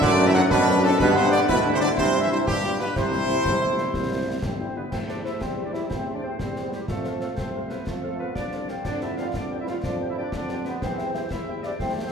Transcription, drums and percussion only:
0.01 concert bass drum, snare
0.51 concert bass drum, snare
0.67 snare
0.83 snare
1.00 concert bass drum, snare, crash
1.17 snare
1.33 snare
1.49 concert bass drum, snare
1.81 snare
1.98 concert bass drum, snare
2.47 concert bass drum, snare
2.64 snare
2.80 snare
2.96 concert bass drum, snare, crash
3.13 snare
3.29 snare
3.45 concert bass drum, snare
3.78 snare
3.94 concert bass drum, snare
4.42 concert bass drum, snare
4.92 concert bass drum, snare, crash
5.09 snare
5.26 snare
5.41 concert bass drum, snare
5.74 snare
5.91 concert bass drum, snare
6.39 concert bass drum, snare
6.56 snare
6.73 snare
6.88 concert bass drum, snare
7.04 snare
7.21 snare
7.38 concert bass drum, snare
7.70 snare
7.87 concert bass drum, snare
8.35 concert bass drum, snare
8.52 snare
8.68 snare
8.85 concert bass drum, snare, crash
9.01 snare
9.18 snare
9.34 concert bass drum, snare
9.67 snare
9.83 concert bass drum, snare
10.32 concert bass drum, snare
10.49 snare
10.65 snare
10.82 concert bass drum, snare
10.99 snare
11.14 snare
11.31 concert bass drum, snare
11.63 snare
11.80 concert bass drum, snare

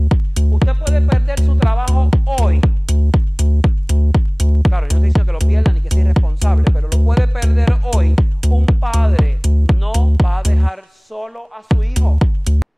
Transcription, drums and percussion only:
0.11 kick
0.36 closed hi-hat
0.62 kick
0.87 closed hi-hat
1.12 kick
1.37 closed hi-hat
1.62 kick
1.88 closed hi-hat
2.13 kick
2.38 closed hi-hat
2.63 kick
2.88 closed hi-hat
3.14 kick
3.39 closed hi-hat
3.64 kick
3.89 closed hi-hat
4.14 kick
4.40 closed hi-hat
4.65 kick
4.90 closed hi-hat
5.15 kick
5.41 closed hi-hat
5.66 kick
5.91 closed hi-hat
6.16 kick
6.41 closed hi-hat
6.67 kick
6.92 closed hi-hat
7.17 kick
7.42 closed hi-hat
7.67 kick
7.93 closed hi-hat
8.18 kick
8.43 closed hi-hat
8.68 kick
8.94 closed hi-hat
9.19 kick
9.44 closed hi-hat
9.69 kick
9.94 closed hi-hat
10.20 kick
10.45 closed hi-hat
11.71 kick
11.96 closed hi-hat
12.21 kick
12.47 closed hi-hat

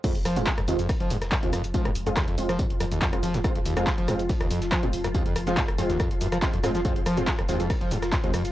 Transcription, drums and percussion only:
0.04 kick, closed hi-hat, crash, tambourine, shaker
0.15 closed hi-hat
0.25 cross-stick, open hi-hat, tambourine, shaker
0.36 closed hi-hat, shaker
0.46 kick, snare, clap, closed hi-hat, tambourine, shaker
0.58 cross-stick, closed hi-hat
0.68 open hi-hat, tambourine, shaker
0.79 closed hi-hat, shaker
0.89 kick, cross-stick, closed hi-hat, open hi-hat, shaker
1.00 closed hi-hat
1.10 open hi-hat, tambourine, shaker
1.21 cross-stick, snare, closed hi-hat, shaker
1.32 kick, snare, clap, closed hi-hat, tambourine, shaker
1.43 closed hi-hat
1.53 cross-stick, open hi-hat, tambourine, shaker
1.64 closed hi-hat, shaker
1.74 kick, closed hi-hat, tambourine, shaker
1.85 cross-stick, closed hi-hat
1.95 open hi-hat, tambourine, shaker
2.07 closed hi-hat, shaker
2.17 kick, cross-stick, snare, clap, closed hi-hat, tambourine, shaker
2.28 closed hi-hat
2.38 open hi-hat, tambourine, shaker
2.49 cross-stick, snare, closed hi-hat, shaker
2.59 kick, closed hi-hat, tambourine, shaker
2.70 closed hi-hat
2.81 cross-stick, open hi-hat, tambourine, shaker
2.92 closed hi-hat, shaker
3.02 kick, snare, clap, closed hi-hat, tambourine, shaker
3.13 cross-stick, closed hi-hat
3.23 open hi-hat, tambourine, shaker
3.34 snare, closed hi-hat, shaker
3.44 kick, cross-stick, closed hi-hat, tambourine, shaker
3.56 closed hi-hat
3.66 open hi-hat, tambourine, shaker
3.77 cross-stick, closed hi-hat, shaker
3.87 kick, snare, clap, closed hi-hat, tambourine, shaker
3.98 closed hi-hat
4.08 cross-stick, open hi-hat, tambourine, shaker
4.19 closed hi-hat, shaker
4.29 kick, closed hi-hat, open hi-hat, shaker
4.41 cross-stick, closed hi-hat
4.51 open hi-hat, tambourine, shaker
4.62 snare, closed hi-hat, shaker
4.72 kick, cross-stick, snare, clap, closed hi-hat, tambourine, shaker
4.83 closed hi-hat
4.93 open hi-hat, tambourine, shaker
5.04 cross-stick, closed hi-hat, shaker
5.15 kick, closed hi-hat, tambourine, shaker
5.26 closed hi-hat
5.36 cross-stick, open hi-hat, tambourine, shaker
5.47 closed hi-hat, shaker
5.57 kick, snare, clap, closed hi-hat, tambourine, shaker
5.68 cross-stick, closed hi-hat
5.78 open hi-hat, tambourine, shaker
5.90 snare, closed hi-hat, shaker
6.00 kick, cross-stick, closed hi-hat, tambourine, shaker
6.11 closed hi-hat
6.21 open hi-hat, tambourine, shaker
6.32 cross-stick, closed hi-hat, shaker
6.42 kick, snare, clap, closed hi-hat, tambourine, shaker
6.53 closed hi-hat
6.64 cross-stick, open hi-hat, tambourine, shaker
6.75 snare, closed hi-hat, shaker
6.85 kick, closed hi-hat, tambourine, shaker
6.96 closed hi-hat
7.06 cross-stick, open hi-hat, tambourine, shaker
7.17 closed hi-hat, shaker
7.27 kick, snare, clap, closed hi-hat, tambourine, shaker
7.39 cross-stick, closed hi-hat
7.49 open hi-hat, tambourine, shaker
7.60 closed hi-hat, shaker
7.70 kick, cross-stick, closed hi-hat, open hi-hat, shaker
7.81 closed hi-hat
7.91 open hi-hat, tambourine, shaker
8.02 cross-stick, snare, closed hi-hat, shaker
8.12 kick, snare, clap, closed hi-hat, tambourine, shaker
8.24 closed hi-hat
8.34 cross-stick, open hi-hat, tambourine, shaker
8.45 closed hi-hat, shaker

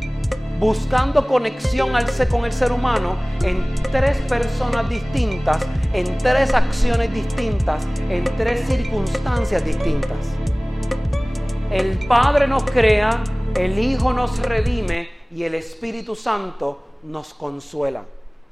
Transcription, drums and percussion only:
0.02 claves
0.24 kick, closed hi-hat
0.32 cross-stick, closed hi-hat
0.76 closed hi-hat
0.98 kick, closed hi-hat
1.64 kick, closed hi-hat
1.78 claves
2.00 closed hi-hat
2.08 cross-stick, closed hi-hat
2.23 kick
2.30 kick, closed hi-hat
2.52 closed hi-hat
2.66 closed hi-hat
2.96 cross-stick, closed hi-hat
3.40 kick, closed hi-hat
3.77 closed hi-hat
3.84 cross-stick, closed hi-hat
3.99 kick
4.07 kick, closed hi-hat
4.29 closed hi-hat
4.43 closed hi-hat
4.73 cross-stick, closed hi-hat
4.87 kick
4.95 claves
5.17 kick, closed hi-hat
5.31 claves
5.53 closed hi-hat
5.61 cross-stick, closed hi-hat
5.75 kick
5.83 kick, closed hi-hat
6.06 closed hi-hat
6.20 closed hi-hat
6.50 cross-stick, closed hi-hat
6.94 kick, closed hi-hat
7.30 closed hi-hat
7.38 cross-stick, closed hi-hat
7.52 kick
7.60 kick, closed hi-hat
7.82 closed hi-hat
7.96 closed hi-hat
8.26 cross-stick, closed hi-hat
8.40 kick
8.48 cross-stick, claves
8.70 kick, closed hi-hat
8.85 claves
9.07 closed hi-hat
9.15 cross-stick, closed hi-hat
9.28 kick
9.36 kick, closed hi-hat
9.59 closed hi-hat
9.73 closed hi-hat
10.03 cross-stick, closed hi-hat
10.47 kick, closed hi-hat
10.83 closed hi-hat
10.91 cross-stick, closed hi-hat
11.05 kick
11.13 kick, closed hi-hat
11.35 closed hi-hat
11.49 closed hi-hat
11.79 cross-stick, closed hi-hat
11.93 kick
12.01 claves
12.23 kick, closed hi-hat
12.37 claves
12.59 closed hi-hat
12.67 cross-stick, closed hi-hat
12.81 kick
12.89 kick, closed hi-hat
13.11 closed hi-hat
13.26 closed hi-hat
13.55 cross-stick, closed hi-hat
14.00 kick, closed hi-hat
14.36 closed hi-hat
14.44 cross-stick, closed hi-hat
14.58 kick
14.66 kick, closed hi-hat
14.88 closed hi-hat

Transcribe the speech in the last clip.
buscando conexión con el ser humano en tres personas distintas, en tres acciones distintas, en tres circunstancias distintas. El Padre nos crea, el Hijo nos redime y el Espíritu Santo nos consuela.